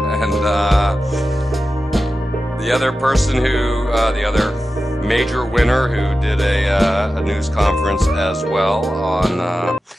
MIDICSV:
0, 0, Header, 1, 7, 480
1, 0, Start_track
1, 0, Key_signature, -3, "minor"
1, 0, Tempo, 810811
1, 422, Time_signature, 12, 3, 24, 8
1, 5790, End_track
2, 0, Start_track
2, 0, Title_t, "Clean electric guitar"
2, 0, Program_c, 0, 27
2, 0, Note_on_c, 0, 72, 79
2, 895, Note_off_c, 0, 72, 0
2, 4534, Note_on_c, 0, 72, 79
2, 4751, Note_off_c, 0, 72, 0
2, 4775, Note_on_c, 0, 75, 64
2, 4991, Note_off_c, 0, 75, 0
2, 5011, Note_on_c, 0, 70, 66
2, 5694, Note_off_c, 0, 70, 0
2, 5727, Note_on_c, 0, 72, 82
2, 5790, Note_off_c, 0, 72, 0
2, 5790, End_track
3, 0, Start_track
3, 0, Title_t, "Grand piano"
3, 0, Program_c, 1, 0
3, 0, Note_on_c, 1, 63, 53
3, 0, Note_on_c, 1, 67, 44
3, 0, Note_on_c, 1, 68, 49
3, 0, Note_on_c, 1, 72, 48
3, 117, Note_off_c, 1, 63, 0
3, 118, Note_off_c, 1, 67, 0
3, 120, Note_off_c, 1, 68, 0
3, 122, Note_off_c, 1, 72, 0
3, 184, Note_on_c, 1, 63, 57
3, 185, Note_on_c, 1, 67, 48
3, 187, Note_on_c, 1, 68, 49
3, 188, Note_on_c, 1, 72, 57
3, 363, Note_off_c, 1, 63, 0
3, 364, Note_off_c, 1, 67, 0
3, 365, Note_off_c, 1, 68, 0
3, 365, Note_off_c, 1, 72, 0
3, 417, Note_on_c, 1, 63, 57
3, 417, Note_on_c, 1, 67, 52
3, 425, Note_on_c, 1, 70, 50
3, 425, Note_on_c, 1, 74, 62
3, 599, Note_off_c, 1, 63, 0
3, 599, Note_off_c, 1, 67, 0
3, 603, Note_off_c, 1, 74, 0
3, 604, Note_off_c, 1, 70, 0
3, 660, Note_on_c, 1, 63, 59
3, 666, Note_on_c, 1, 67, 54
3, 666, Note_on_c, 1, 70, 49
3, 667, Note_on_c, 1, 74, 68
3, 841, Note_off_c, 1, 63, 0
3, 844, Note_off_c, 1, 67, 0
3, 844, Note_off_c, 1, 70, 0
3, 845, Note_off_c, 1, 74, 0
3, 892, Note_on_c, 1, 63, 60
3, 897, Note_on_c, 1, 67, 53
3, 901, Note_on_c, 1, 70, 54
3, 908, Note_on_c, 1, 77, 65
3, 1078, Note_off_c, 1, 63, 0
3, 1080, Note_off_c, 1, 67, 0
3, 1082, Note_off_c, 1, 70, 0
3, 1085, Note_off_c, 1, 77, 0
3, 1138, Note_on_c, 1, 63, 57
3, 1140, Note_on_c, 1, 67, 54
3, 1146, Note_on_c, 1, 70, 53
3, 1149, Note_on_c, 1, 77, 65
3, 1321, Note_off_c, 1, 63, 0
3, 1322, Note_off_c, 1, 67, 0
3, 1324, Note_off_c, 1, 70, 0
3, 1326, Note_off_c, 1, 77, 0
3, 1378, Note_on_c, 1, 63, 47
3, 1380, Note_on_c, 1, 67, 43
3, 1382, Note_on_c, 1, 70, 52
3, 1385, Note_on_c, 1, 72, 51
3, 1561, Note_off_c, 1, 63, 0
3, 1562, Note_off_c, 1, 67, 0
3, 1563, Note_off_c, 1, 70, 0
3, 1564, Note_off_c, 1, 72, 0
3, 1608, Note_on_c, 1, 67, 51
3, 1612, Note_on_c, 1, 63, 57
3, 1616, Note_on_c, 1, 70, 55
3, 1617, Note_on_c, 1, 72, 62
3, 1796, Note_off_c, 1, 67, 0
3, 1798, Note_off_c, 1, 63, 0
3, 1800, Note_off_c, 1, 70, 0
3, 1800, Note_off_c, 1, 72, 0
3, 1858, Note_on_c, 1, 63, 62
3, 1859, Note_on_c, 1, 67, 51
3, 1862, Note_on_c, 1, 72, 67
3, 1863, Note_on_c, 1, 70, 55
3, 2041, Note_off_c, 1, 63, 0
3, 2041, Note_off_c, 1, 67, 0
3, 2043, Note_off_c, 1, 70, 0
3, 2043, Note_off_c, 1, 72, 0
3, 2087, Note_on_c, 1, 63, 58
3, 2090, Note_on_c, 1, 67, 53
3, 2093, Note_on_c, 1, 70, 56
3, 2097, Note_on_c, 1, 74, 69
3, 2275, Note_off_c, 1, 63, 0
3, 2276, Note_off_c, 1, 67, 0
3, 2278, Note_off_c, 1, 70, 0
3, 2280, Note_off_c, 1, 74, 0
3, 2326, Note_on_c, 1, 63, 52
3, 2328, Note_on_c, 1, 67, 53
3, 2331, Note_on_c, 1, 70, 50
3, 2336, Note_on_c, 1, 74, 58
3, 2515, Note_off_c, 1, 63, 0
3, 2516, Note_off_c, 1, 67, 0
3, 2517, Note_off_c, 1, 70, 0
3, 2520, Note_off_c, 1, 74, 0
3, 2569, Note_on_c, 1, 63, 58
3, 2570, Note_on_c, 1, 67, 56
3, 2573, Note_on_c, 1, 70, 49
3, 2577, Note_on_c, 1, 74, 62
3, 2756, Note_off_c, 1, 63, 0
3, 2757, Note_off_c, 1, 67, 0
3, 2758, Note_off_c, 1, 70, 0
3, 2760, Note_off_c, 1, 74, 0
3, 2813, Note_on_c, 1, 63, 62
3, 2818, Note_on_c, 1, 67, 54
3, 2822, Note_on_c, 1, 70, 53
3, 2822, Note_on_c, 1, 74, 60
3, 2998, Note_off_c, 1, 63, 0
3, 3001, Note_off_c, 1, 67, 0
3, 3002, Note_off_c, 1, 74, 0
3, 3003, Note_off_c, 1, 70, 0
3, 3061, Note_on_c, 1, 63, 63
3, 3065, Note_on_c, 1, 67, 61
3, 3067, Note_on_c, 1, 70, 58
3, 3074, Note_on_c, 1, 72, 66
3, 3242, Note_off_c, 1, 63, 0
3, 3244, Note_off_c, 1, 67, 0
3, 3245, Note_off_c, 1, 70, 0
3, 3248, Note_off_c, 1, 72, 0
3, 3299, Note_on_c, 1, 63, 76
3, 3302, Note_on_c, 1, 67, 65
3, 3303, Note_on_c, 1, 70, 62
3, 3305, Note_on_c, 1, 74, 78
3, 3481, Note_off_c, 1, 63, 0
3, 3482, Note_off_c, 1, 67, 0
3, 3483, Note_off_c, 1, 70, 0
3, 3484, Note_off_c, 1, 74, 0
3, 3531, Note_on_c, 1, 63, 57
3, 3531, Note_on_c, 1, 67, 47
3, 3537, Note_on_c, 1, 70, 47
3, 3542, Note_on_c, 1, 77, 67
3, 3716, Note_off_c, 1, 63, 0
3, 3717, Note_off_c, 1, 67, 0
3, 3720, Note_off_c, 1, 70, 0
3, 3722, Note_off_c, 1, 77, 0
3, 3776, Note_on_c, 1, 63, 56
3, 3778, Note_on_c, 1, 67, 51
3, 3782, Note_on_c, 1, 70, 53
3, 3786, Note_on_c, 1, 74, 66
3, 3959, Note_off_c, 1, 63, 0
3, 3960, Note_off_c, 1, 67, 0
3, 3962, Note_off_c, 1, 70, 0
3, 3964, Note_off_c, 1, 74, 0
3, 4019, Note_on_c, 1, 63, 53
3, 4026, Note_on_c, 1, 70, 56
3, 4027, Note_on_c, 1, 67, 55
3, 4032, Note_on_c, 1, 75, 62
3, 4201, Note_off_c, 1, 63, 0
3, 4204, Note_off_c, 1, 67, 0
3, 4204, Note_off_c, 1, 70, 0
3, 4207, Note_off_c, 1, 75, 0
3, 4254, Note_on_c, 1, 63, 54
3, 4258, Note_on_c, 1, 67, 48
3, 4263, Note_on_c, 1, 70, 47
3, 4268, Note_on_c, 1, 74, 54
3, 4438, Note_off_c, 1, 63, 0
3, 4440, Note_off_c, 1, 67, 0
3, 4442, Note_off_c, 1, 70, 0
3, 4445, Note_off_c, 1, 74, 0
3, 4493, Note_on_c, 1, 63, 51
3, 4500, Note_on_c, 1, 67, 41
3, 4504, Note_on_c, 1, 70, 44
3, 4504, Note_on_c, 1, 72, 49
3, 4677, Note_off_c, 1, 63, 0
3, 4681, Note_off_c, 1, 67, 0
3, 4682, Note_off_c, 1, 70, 0
3, 4682, Note_off_c, 1, 72, 0
3, 4734, Note_on_c, 1, 63, 51
3, 4739, Note_on_c, 1, 67, 45
3, 4743, Note_on_c, 1, 86, 55
3, 4744, Note_on_c, 1, 70, 44
3, 4917, Note_off_c, 1, 63, 0
3, 4920, Note_off_c, 1, 67, 0
3, 4922, Note_off_c, 1, 70, 0
3, 4922, Note_off_c, 1, 86, 0
3, 4980, Note_on_c, 1, 63, 51
3, 4985, Note_on_c, 1, 67, 49
3, 4989, Note_on_c, 1, 70, 48
3, 4993, Note_on_c, 1, 74, 52
3, 5160, Note_off_c, 1, 63, 0
3, 5163, Note_off_c, 1, 67, 0
3, 5165, Note_off_c, 1, 70, 0
3, 5167, Note_off_c, 1, 74, 0
3, 5218, Note_on_c, 1, 63, 48
3, 5224, Note_on_c, 1, 67, 45
3, 5225, Note_on_c, 1, 70, 41
3, 5229, Note_on_c, 1, 74, 49
3, 5399, Note_off_c, 1, 63, 0
3, 5402, Note_off_c, 1, 67, 0
3, 5402, Note_off_c, 1, 70, 0
3, 5405, Note_off_c, 1, 74, 0
3, 5456, Note_on_c, 1, 63, 43
3, 5460, Note_on_c, 1, 67, 38
3, 5464, Note_on_c, 1, 70, 45
3, 5468, Note_on_c, 1, 74, 52
3, 5638, Note_off_c, 1, 63, 0
3, 5640, Note_off_c, 1, 67, 0
3, 5642, Note_off_c, 1, 70, 0
3, 5644, Note_off_c, 1, 74, 0
3, 5691, Note_on_c, 1, 63, 51
3, 5693, Note_on_c, 1, 67, 44
3, 5697, Note_on_c, 1, 70, 44
3, 5701, Note_on_c, 1, 74, 54
3, 5790, Note_off_c, 1, 63, 0
3, 5790, Note_off_c, 1, 67, 0
3, 5790, Note_off_c, 1, 70, 0
3, 5790, Note_off_c, 1, 74, 0
3, 5790, End_track
4, 0, Start_track
4, 0, Title_t, "Tonewheel organ"
4, 0, Program_c, 2, 16
4, 0, Note_on_c, 2, 56, 55
4, 0, Note_on_c, 2, 63, 59
4, 0, Note_on_c, 2, 79, 53
4, 395, Note_off_c, 2, 56, 0
4, 395, Note_off_c, 2, 63, 0
4, 395, Note_off_c, 2, 79, 0
4, 418, Note_on_c, 2, 74, 54
4, 419, Note_on_c, 2, 70, 60
4, 423, Note_on_c, 2, 63, 57
4, 3277, Note_off_c, 2, 74, 0
4, 3278, Note_off_c, 2, 70, 0
4, 3280, Note_off_c, 2, 63, 0
4, 3293, Note_on_c, 2, 63, 58
4, 3293, Note_on_c, 2, 70, 53
4, 3294, Note_on_c, 2, 60, 52
4, 5790, Note_off_c, 2, 60, 0
4, 5790, Note_off_c, 2, 63, 0
4, 5790, Note_off_c, 2, 70, 0
4, 5790, End_track
5, 0, Start_track
5, 0, Title_t, "Horn section"
5, 0, Program_c, 3, 61
5, 0, Note_on_c, 3, 56, 69
5, 0, Note_on_c, 3, 67, 59
5, 0, Note_on_c, 3, 79, 64
5, 404, Note_off_c, 3, 56, 0
5, 407, Note_off_c, 3, 67, 0
5, 407, Note_off_c, 3, 79, 0
5, 423, Note_on_c, 3, 58, 67
5, 430, Note_on_c, 3, 48, 53
5, 430, Note_on_c, 3, 60, 57
5, 5790, Note_off_c, 3, 48, 0
5, 5790, Note_off_c, 3, 58, 0
5, 5790, Note_off_c, 3, 60, 0
5, 5790, End_track
6, 0, Start_track
6, 0, Title_t, "Upright bass"
6, 0, Program_c, 4, 32
6, 0, Note_on_c, 4, 38, 84
6, 401, Note_off_c, 4, 38, 0
6, 420, Note_on_c, 4, 36, 74
6, 1120, Note_off_c, 4, 36, 0
6, 1141, Note_on_c, 4, 34, 76
6, 1841, Note_off_c, 4, 34, 0
6, 1862, Note_on_c, 4, 31, 75
6, 2561, Note_off_c, 4, 31, 0
6, 2578, Note_on_c, 4, 34, 76
6, 3279, Note_off_c, 4, 34, 0
6, 3297, Note_on_c, 4, 36, 71
6, 3998, Note_off_c, 4, 36, 0
6, 4018, Note_on_c, 4, 38, 79
6, 4717, Note_off_c, 4, 38, 0
6, 4739, Note_on_c, 4, 39, 78
6, 5437, Note_off_c, 4, 39, 0
6, 5449, Note_on_c, 4, 46, 68
6, 5790, Note_off_c, 4, 46, 0
6, 5790, End_track
7, 0, Start_track
7, 0, Title_t, "Drums"
7, 186, Note_on_c, 9, 42, 45
7, 198, Note_on_c, 9, 38, 26
7, 246, Note_off_c, 9, 42, 0
7, 258, Note_off_c, 9, 38, 0
7, 421, Note_on_c, 9, 42, 69
7, 423, Note_on_c, 9, 36, 96
7, 481, Note_off_c, 9, 42, 0
7, 483, Note_off_c, 9, 36, 0
7, 910, Note_on_c, 9, 42, 57
7, 970, Note_off_c, 9, 42, 0
7, 1141, Note_on_c, 9, 42, 74
7, 1153, Note_on_c, 9, 38, 86
7, 1200, Note_off_c, 9, 42, 0
7, 1212, Note_off_c, 9, 38, 0
7, 1627, Note_on_c, 9, 42, 59
7, 1686, Note_off_c, 9, 42, 0
7, 1865, Note_on_c, 9, 36, 64
7, 1865, Note_on_c, 9, 42, 68
7, 1924, Note_off_c, 9, 36, 0
7, 1924, Note_off_c, 9, 42, 0
7, 2347, Note_on_c, 9, 42, 57
7, 2407, Note_off_c, 9, 42, 0
7, 2585, Note_on_c, 9, 42, 64
7, 2596, Note_on_c, 9, 38, 81
7, 2644, Note_off_c, 9, 42, 0
7, 2656, Note_off_c, 9, 38, 0
7, 3064, Note_on_c, 9, 42, 50
7, 3075, Note_on_c, 9, 38, 26
7, 3123, Note_off_c, 9, 42, 0
7, 3135, Note_off_c, 9, 38, 0
7, 3300, Note_on_c, 9, 42, 66
7, 3303, Note_on_c, 9, 36, 96
7, 3359, Note_off_c, 9, 42, 0
7, 3363, Note_off_c, 9, 36, 0
7, 3783, Note_on_c, 9, 42, 51
7, 3842, Note_off_c, 9, 42, 0
7, 4022, Note_on_c, 9, 42, 63
7, 4034, Note_on_c, 9, 38, 98
7, 4081, Note_off_c, 9, 42, 0
7, 4093, Note_off_c, 9, 38, 0
7, 4504, Note_on_c, 9, 36, 67
7, 4506, Note_on_c, 9, 42, 49
7, 4563, Note_off_c, 9, 36, 0
7, 4566, Note_off_c, 9, 42, 0
7, 4745, Note_on_c, 9, 36, 70
7, 4745, Note_on_c, 9, 42, 68
7, 4804, Note_off_c, 9, 36, 0
7, 4804, Note_off_c, 9, 42, 0
7, 5227, Note_on_c, 9, 42, 54
7, 5286, Note_off_c, 9, 42, 0
7, 5459, Note_on_c, 9, 42, 64
7, 5471, Note_on_c, 9, 38, 96
7, 5519, Note_off_c, 9, 42, 0
7, 5531, Note_off_c, 9, 38, 0
7, 5790, End_track
0, 0, End_of_file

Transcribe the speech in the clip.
And uh, the other person who, uh, the other major winner who did a, uh, a news conference as well on uh,